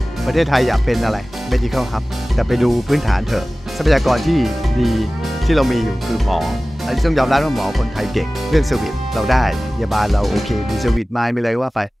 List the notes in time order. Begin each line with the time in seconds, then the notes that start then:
Already playing: G#1 F3 D4 F4
0.16 A#1 F3 A#3 D4 F4, closed hi-hat
0.35 C2
0.55 F3 A#3 D4 F4, closed hi-hat
0.73 A#1, kick, cross-stick
0.94 G#1 F3 A#3 D4 F4, closed hi-hat
1.13 G1
1.33 G3 B3 D4 G4, closed hi-hat
1.52 F1, kick, cross-stick
1.72 G1 G3 B3 D4 G4, closed hi-hat
1.91 B1
2.11 G3 B3 D4 G4, closed hi-hat
2.30 D2, kick, cross-stick
2.50 G3 B3 D4 G4, open hi-hat
2.68 F1, hi-hat pedal
2.88 G#3 C4 F4 G#4, closed hi-hat
3.08 A#1, kick, cross-stick
3.27 G#1 G#3 C4 F4 G#4, closed hi-hat
3.46 F1
3.66 G#3 C4 F4 G#4, closed hi-hat
3.85 B1, kick, snare
3.96 G#3 G#4, snare
4.05 G3 G#3 C4 D#4 F4 G4 G#4, snare
4.16 snare
4.25 C2
4.45 G3 C4 D#4 G4, closed hi-hat
4.64 D2, kick, cross-stick
4.83 C2 G3 C4 D#4 G4, closed hi-hat
5.02 D#2 A#3 G4 A#4
5.23 G3 C4 D#4 G4, closed hi-hat
5.42 A1, kick, cross-stick
5.62 G3 C4 D#4 G4, closed hi-hat
5.80 A#1 A#3 F4 A#4
6.00 F3 G#3 A#3 D4 F4 G#4, closed hi-hat
6.19 G#1 G#3 F4 G#4, kick, cross-stick
6.41 A#1 F3 A#3 D4 F4, closed hi-hat
6.58 D2
6.79 F3 A#3 D4 F4, closed hi-hat
6.97 F#1, kick, cross-stick
7.18 F3 G3 A#3 D4 F4 G4, open hi-hat
7.36 G1, hi-hat pedal
7.55 G3 B3 D4 G4, closed hi-hat
7.75 G#1, kick, cross-stick
7.95 G1 G3 B3 D4 G4, closed hi-hat
8.15 B1 B3 G4 B4
8.35 G3 B3 D4 G4, closed hi-hat
8.53 D2 G3 D4 G4, kick, cross-stick
8.73 G3 B3 C4 D4 G4 C5, closed hi-hat
8.93 C2
9.12 G3 C4 D#4 G4, closed hi-hat
9.31 D#2, kick, cross-stick
9.52 D2 G3 C4 D#4 G4, closed hi-hat
9.71 C2
9.91 G3 C4 D#4 G4, closed hi-hat
10.10 B1, kick, snare
10.23 snare
10.31 G3 C4 D#4 G4
10.36 snare
10.49 C2
10.69 G3 C4 D#4 G4, closed hi-hat
10.88 D2, kick, cross-stick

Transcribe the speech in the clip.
ประเทศไทยอยากเป็นอะไร Medical Hub แต่ไปดูพื้นฐานเถอะ ทรัพยากรที่ ดีที่เรามีอยู่คือหมอ อันนี้ต้องยอมรับว่าหมอคนไทยเก่งเรื่อง service เราได้ พยาบาลเราโอเค มี service มาไม่เลยว่าไป